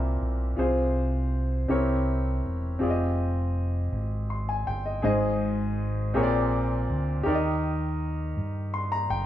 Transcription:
Already playing: C2 A#2 C4 E4 G4 A#4 E5
0.21 B1
0.57 C2 C3 F4 G#4 C5
1.68 C2 C3 C4 E4 G4 A#4 C#5
2.44 E1
2.79 F1 C4 F4 G4 G#4
2.83 D5
2.90 D#5
3.92 G#1
4.30 C6
4.49 G#5
4.67 G1 G5
4.86 D#5
5.02 G#1 G#2 G#4 C5 D#5
6.14 A#1 A#2 C4 G4 G#4 A#4 C#5
6.23 D5
6.89 D2
7.23 D#2 D#3 G4 A#4
7.28 D5
7.35 D#5
8.37 G2
8.74 C6
8.92 A#5
9.10 F#1 G5

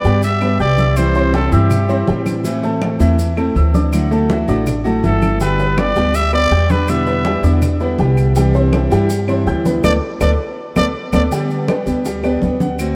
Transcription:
Already playing: D5
0.03 G2 G3 B3 D4 G4 G5, maracas
0.22 E5, muted steel-string acoustic guitar stroke, high conga, maracas
0.40 G3 B3 D4 G4 B4 B5, high conga, claves, maracas
0.59 C2 G3 B3 D4 G4 D5 G5 G6, high conga, maracas
0.78 E4 E5 E6, high conga, maracas
0.96 C3 E3 G3 C4 E4 C5, high conga, claves, maracas
1.14 C4 C5 C6, high conga, maracas
1.33 E3 G3 C4 E4 G4 A4 G5, high conga, maracas
1.51 G2 E3 G3 C4 E4 G4 E5 E6, high conga, maracas
1.70 muted steel-string acoustic guitar stroke, high conga, low conga, claves, maracas
1.88 E3 G3 C4 E4 C5 C6, high conga, maracas
2.07 A2 E3 G3 C4 E4 G4 G5, high conga, maracas
2.26 high conga, claves, maracas
2.43 E3 A3 C4 E4 E5, high conga, maracas
2.63 A3 A4 A5, high conga, maracas
2.81 E3 A3 C4 E4, high conga, claves, maracas
2.99 E2 E3 A3 C4 E4 E5, maracas
3.18 muted steel-string acoustic guitar stroke, high conga, maracas
3.36 A3 C4 E4 A4 A5, high conga, claves, maracas
3.55 D2 E3 A3 C4 E4 E5 E6, high conga, maracas
3.74 D4 D5 D6, high conga, maracas
3.92 D3 F#3 A3 E4 F#4, high conga, claves, maracas
4.11 A3 A4 A5, high conga, maracas
4.29 E3 F#3 A3 E4 F#4 E5, high conga, maracas
4.47 A1 F#3 A3 D4 E4 F#4 D5 D6, high conga, maracas
4.66 muted steel-string acoustic guitar stroke, high conga, low conga, claves, maracas
4.84 F#3 A3 E4 F#4 A4 A5, high conga, maracas
5.03 G1 E3 F#3 A3 E4 F#4 A4 E5, high conga, maracas
5.22 high conga, claves, maracas
5.40 D3 G3 B3 D4 G4 B4 G5, high conga, maracas
5.59 B3 B4 B5, high conga, maracas
5.77 G3 B3 D4 G4 D5, high conga, claves, maracas
5.96 D2 G3 B3 D4 G4 G5, maracas
6.14 E5, muted steel-string acoustic guitar stroke, high conga, maracas
6.32 G3 B3 D4 G4 B4 D5 B5, high conga, claves, maracas
6.51 E2 G3 B3 D4 G4 G5 G6, high conga, maracas
6.69 D4 B4 D5 D6, high conga, maracas
6.88 B2 D3 G3 B3 E4 E5, high conga, claves, maracas
7.06 B3 B4 B5, high conga, maracas
7.25 D3 G3 B3 E4 G4 G5, high conga, maracas
7.43 E2 D3 G3 B3 D4 E4 D5 D6, high conga, maracas
7.62 muted steel-string acoustic guitar stroke, high conga, low conga, claves, maracas
7.80 D3 G3 B3 E4 B4 B5, high conga, maracas
7.98 C2 D3 G3 B3 E4 G4 G5, high conga, maracas
8.17 claves, maracas
8.35 C3 E3 G3 D4 E4 G4 G5, high conga, maracas
8.54 C4 C5 C6, high conga, maracas
8.72 E3 G3 D4 E4, high conga, claves, maracas
8.90 G2 E3 G3 D4 E4 G4 G5, maracas
9.09 muted steel-string acoustic guitar stroke, high conga, maracas
9.27 E3 G3 C4 D4 E4 C5 C6, high conga, claves, maracas
9.46 D2 E3 G3 D4 E4 G4 G5 G6, high conga, maracas
9.65 B3 B4 B5, high conga, maracas
9.84 D2 A3 B3 D4 A4 B4 D5, high conga, claves, maracas
10.21 D2 A3 B3 D4 A4 B4 D5, high conga, claves, maracas
10.76 D2 A3 B3 D4 A4 B4 D5, high conga, claves, maracas
11.12 D2 A3 B3 D4 A4 B4 D5, high conga, claves, maracas
11.31 D3 G3 B3 D4 G4 G5, high conga, maracas
11.50 high conga, maracas
11.67 G3 B3 D4 G4 B4 D5, high conga, claves, maracas
11.86 D2 G3 B3 D4 G4, high conga, maracas
12.05 G3 G4 G5, muted steel-string acoustic guitar stroke, high conga, maracas
12.23 G3 B3 D4 G4 B4 D5, high conga, claves, maracas
12.41 D2 G3 B3 D4 G4, high conga, maracas
12.60 F#5, high conga, maracas
12.78 D3 A3 C4 F#4, high conga, claves, maracas

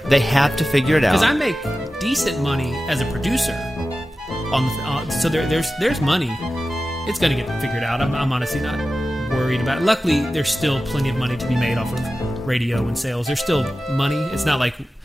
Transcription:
0.03 A1 A2 C#3 E3 A3 G4 A4 D5
0.44 A4 C#5
0.84 E1 E2 E3 A3 C#4 G4 C#5 E5
1.10 D2 D3 F3 A3 D4 A4 D5
1.25 B4 D5
1.38 A4 C5
1.64 A1 A2 F3 A3 D4 A4 D5 F5
1.78 C5 E5
1.91 D2 B4 D5
1.97 C#2
2.04 D2
2.11 D#2
2.15 E2 E3 G#3 B3 E5
2.19 G#4 B4
2.46 E5 G#5
2.72 G#5 B5
2.95 B1 B2 E3 G#3 B3 G#4 F5 A5
3.24 E5 G#5
3.76 E2 E3 G#3 B3 G#4 E5 G#5
3.91 F5 A5
4.18 G#5 B5
4.27 A1 A2 E3 A3 C4 A5 C6
4.31 A4
4.43 B5 D6
4.56 A5 C6
4.95 A5 C6
5.08 E1 E2 E3 A3 C4 A4 E5 G#5
5.35 B1 B2 D#3 F#3 B3 F#4 D#5 F#5
5.88 F#1 F#2 D#3 F#3 B3 F#4 D#5 G#5
6.01 F#5 A#5
6.28 G#5 B5
6.40 E2 E3 G#3 B3 E4 G#5 C6
6.54 B5 D6
6.67 A5 C6
7.07 A5 C6
7.20 B1 B2 E3 G#3 B3 G#4 E5 G#5
7.46 A1 A2 E3 A3 C#4 G4 E5 G5
7.99 E1 E2 E3 A3 C#4 G4 C#5 F#5
8.11 C#5 E5
8.38 A4 D5
8.50 D2 D3 F3 A3 D4
8.54 A4
8.78 A4 C5
8.85 B4 D5
8.90 A4 C5
9.30 A1 A2 F3 A3 D4 A4 B4 D5
9.57 E2 E3 B3 D4 A4
9.83 C5 E5
10.08 E2 E3 B3 D4 G#4 E5 G#5
10.23 D5 F5
10.35 G1 C5 E5
10.42 F#1
10.48 G1
10.55 G#1
10.59 A1 A2 E3 A3 C4 A4 C5 F5
10.74 C5 E5
10.88 G#4 B4
11.15 A4 C5
11.28 B4 D5
11.38 E1 E2 E3 A3 C4 A4 E5
11.43 C5
11.55 F5 A5
11.83 G#5 B5
11.93 F5 A5
12.03 E5 G#5
12.11 F5 A5
12.20 A1 A2 E3 A3 C4 A4
12.73 C2 C3 E3 G3 C4 G4
13.26 E5 G5
13.38 C5 E5
13.53 G1 G2 E3 G3 C4 G4
13.64 B4 D5
13.77 C5 E5
14.32 C2 C3 E3 G3 C4 G4

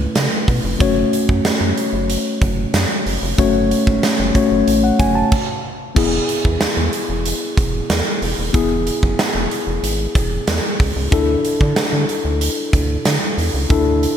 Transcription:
Already playing: A3 C#4 E4 B4
0.16 C#3, snare, closed hi-hat, tambourine
0.48 B2, kick, open hi-hat
0.64 F1
0.79 F#1 A3 C#4 F#4 C#5, kick, closed hi-hat
1.13 closed hi-hat
1.29 F#2, kick
1.45 F#2, snare, closed hi-hat, tambourine
1.61 F#2
1.77 closed hi-hat
1.93 F#1
2.10 closed hi-hat
2.42 F#1, kick, closed hi-hat
2.74 F#2, snare, closed hi-hat, tambourine
3.06 F#1, open hi-hat
3.22 F1
3.38 F#1 A3 C#4 F#4 C#5, kick, closed hi-hat
3.71 closed hi-hat
3.87 G#1, kick
4.03 snare, closed hi-hat, tambourine
4.19 F#1
4.35 A3 C#4 F#4 C#5, kick, closed hi-hat
4.51 F#1
4.68 A1, closed hi-hat
4.84 F#5
4.99 F#1 G#5, kick, closed hi-hat
5.15 A5
5.32 kick, crash
5.95 E1 B3 E4 G#4, kick, crash
6.29 closed hi-hat
6.45 E2, kick
6.60 E2, snare, closed hi-hat, tambourine
6.77 E2
6.93 closed hi-hat
7.09 E1
7.25 closed hi-hat
7.57 E1, kick, closed hi-hat
7.90 E2, snare, closed hi-hat, tambourine
8.22 E1, open hi-hat
8.39 D#1
8.53 E1 B3 E4 G#4, kick, closed hi-hat
8.87 closed hi-hat
9.03 F#1, kick
9.19 snare, closed hi-hat, tambourine
9.35 E1
9.51 closed hi-hat
9.67 E1
9.83 G#1, closed hi-hat
10.15 E1, kick, closed hi-hat
10.47 E2, snare, closed hi-hat, tambourine
10.80 C#2, kick, open hi-hat
10.96 C#2
11.11 D2 D4 E4 A4, kick, closed hi-hat
11.45 closed hi-hat
11.61 D3, kick
11.76 D3, snare, closed hi-hat, tambourine
11.93 D3
12.09 closed hi-hat
12.25 D2
12.41 closed hi-hat
12.73 D2, kick, closed hi-hat
13.05 D3, snare, closed hi-hat, tambourine
13.38 E2, open hi-hat
13.54 C#2
13.69 D2 D4 E4 A4, kick, closed hi-hat
14.03 closed hi-hat

